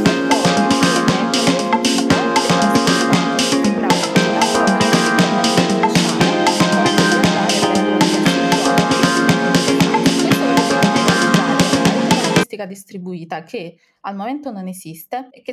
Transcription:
0.05 G#3 A#3 C#4 F4 G#4 A#4 C5, snare, closed hi-hat
0.19 A#3
0.31 C4, open hi-hat, high woodblock
0.44 A#3 C#4 F4 G#4 C5, snare, closed hi-hat
0.57 G#3, closed hi-hat
0.70 A#3 C#4 G#4 A#4 C5, open hi-hat
0.81 A#3 C4 C#4 F4 G#4 C5, snare, open hi-hat
0.96 F4, closed hi-hat
1.08 G#3 C#4 G#4 A#4 C5, snare, closed hi-hat
1.22 A#3
1.34 C4, open hi-hat
1.47 C#4 G#4 A#4 C5, snare, closed hi-hat
1.59 G#3, closed hi-hat
1.73 A#3, high woodblock
1.85 C4, open hi-hat
1.98 F4, closed hi-hat
2.10 G#3 A#3 C#4 F4 G#4 A#4 C5, snare, closed hi-hat
2.24 A#3
2.36 C4, open hi-hat, high woodblock
2.49 A#3 C#4 F4 G#4 C5, snare, closed hi-hat
2.62 G#3, closed hi-hat
2.75 A#3 C#4 G#4 A#4 C5, open hi-hat
2.87 A#3 C4 C#4 F4 G#4 C5, snare, open hi-hat
3.01 F4, closed hi-hat
3.12 G#3 C#4 G#4 A#4 D#5, snare, closed hi-hat
3.26 A#3
3.39 C4 F5, open hi-hat
3.51 C#4 G#4 A#4 C5, closed hi-hat
3.64 G#3 D#5, closed hi-hat
3.78 A#3
3.90 A#3 E4 G#4 A#4 C5 E5, snare, open hi-hat, high woodblock
4.03 E4, closed hi-hat
4.15 G3 A#3 E4 G#4 C5 G5, snare, closed hi-hat
4.29 G#3
4.41 A#3, open hi-hat, high woodblock
4.54 A#3 C4 E4 G#4 C5 G5, closed hi-hat
4.67 G3, closed hi-hat
4.80 G#3 E4 G#4 A#4 C5, open hi-hat
4.92 A#3 E4 G#4 C5 G5, snare, open hi-hat
5.06 E4, closed hi-hat
5.18 G3 E4 G#4 A#4 C5, snare, closed hi-hat
5.32 G#3
5.44 A#3, open hi-hat
5.57 C4 E4 G#4 A#4 C5, snare, closed hi-hat
5.69 G3, closed hi-hat
5.83 G#3, high woodblock
5.95 A#3, snare, open hi-hat
6.09 E4, closed hi-hat
6.20 G3 G#3 D#4 F4 G4 G#4 C5 D#5 G5, snare, closed hi-hat
6.34 G#3
6.47 C4, open hi-hat, high woodblock
6.60 G#3 D#4 F4 C5 G5, snare
6.72 G3, closed hi-hat
6.85 G#3 F4 G4 G#4 D#5, open hi-hat
6.97 G#3 C4 D#4 F4 C5 G5, snare, open hi-hat
7.12 F4, closed hi-hat
7.23 G3 F4 G4 G#4 D#5, snare, closed hi-hat
7.37 G#3
7.49 G3, open hi-hat
7.62 G#3 D#4 F4 G4 G#4 C5 D#5 G5, closed hi-hat
7.75 G3, closed hi-hat
7.88 G4
8.01 D#4, snare, open hi-hat, high woodblock
8.14 G3, closed hi-hat
8.26 G#3 A#3 C#4 F4 G#4 A#4 C5, snare, closed hi-hat
8.40 A#3
8.52 C4, snare, open hi-hat, high woodblock
8.65 A#3 C#4 F4 G#4 C5, closed hi-hat
8.77 G#3, snare, closed hi-hat
8.90 A#3 C#4 G#4 A#4 C5, open hi-hat
9.02 A#3 C4 C#4 F4 G#4 C5, snare, open hi-hat
9.16 F4, closed hi-hat
9.28 G#3 C#4 G#4 A#4 C5, snare, closed hi-hat
9.42 A#3
9.54 C4, snare, open hi-hat
9.67 C#4 G#4 A#4 C5, closed hi-hat
9.80 G#3, snare, closed hi-hat
9.93 A#3, high woodblock
10.05 C4, snare, open hi-hat
10.19 F4, closed hi-hat
10.31 G#3 A#3 C#4 F4 G#4 A#4 C5, snare, closed hi-hat
10.45 A#3
10.57 C4, snare, open hi-hat, high woodblock
10.70 A#3 C#4 F4 G#4 C5, closed hi-hat
10.82 G#3, snare, closed hi-hat
10.95 A#3 C#4 G#4 A#4 C5, open hi-hat
11.07 A#3 C4 C#4 F4 G#4 C5, snare, open hi-hat
11.22 F4, closed hi-hat
11.33 G#3 C#4 G#4 A#4 C5, snare, closed hi-hat
11.47 A#3
11.59 C4, snare, open hi-hat
11.73 C#4 G#4 A#4 C5, closed hi-hat
11.85 G#3, snare, closed hi-hat
11.98 A#3
12.11 A#3 E4 G#4 A#4 C5, snare, open hi-hat, high woodblock
12.24 E4, closed hi-hat
12.36 G3 A#3 E4 G#4 C5 G5, snare, closed hi-hat

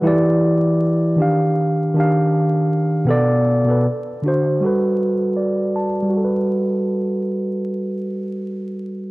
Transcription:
0.02 E3 E4 G4
0.07 D5
1.16 D#3 D4 G4
1.22 F5
1.95 D#3 D4 G4
2.00 F5
3.05 B2 B3 A4
3.11 D5
3.65 B2 B3 A4
3.71 B4
4.22 D3 D4 F#4
4.28 C5
4.61 G3 F#4 A4
4.67 B4
5.37 D5
5.76 A5
6.02 G3
6.10 F#4
6.17 A4
6.24 B4

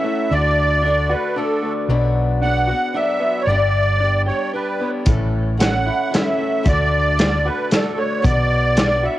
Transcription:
Already playing: C#4 E4 E5
0.05 A3 C#4 E4
0.31 D2 D3 A3 D4 F#4 D5
0.85 D3 A3 D4 F#4
1.10 A3 D4 F#4 B4
1.36 D3 A3 D4 F#4 A4
1.63 A3
1.89 B1 B2 F#3 B3 D4 F#4
2.42 F#3 B3 D4 F#4 F#5
2.68 B3 D4 F#4
2.94 F#3 B3 D4 F#4 E5
3.20 B3
3.41 C#5
3.45 G1 G2 D3 D5
3.50 G3 B3 D4 G4
4.01 G3 B3 D4 G4
4.27 G3 B3 D4 G4 C#5
4.53 G3 B3 D4 G4 B4
4.79 G3 B3 D4 G4
5.05 A1 A2 E3 A3 C#4 A4, kick, closed hi-hat
5.57 E3 A3 C#4 A4 F#5, snare, closed hi-hat
5.86 E4
6.11 E3 A3 C#4 A4 E5, closed hi-hat
6.15 snare
6.39 A3
6.63 D2 D3 A3 D4 F#4, kick, closed hi-hat
6.68 D5
7.17 D3 A3 D4 F#4, snare, closed hi-hat
7.45 A3 D4 F#4 B4
7.70 D3 A3 D4 F#4 A4, snare, closed hi-hat
7.97 A3 C#5
8.22 B1 B2 F#3 B3 D4 F#4 D5, kick, closed hi-hat
8.75 F#3 B3 D4 F#4, snare, closed hi-hat
9.04 B3 D4 F#4 E5

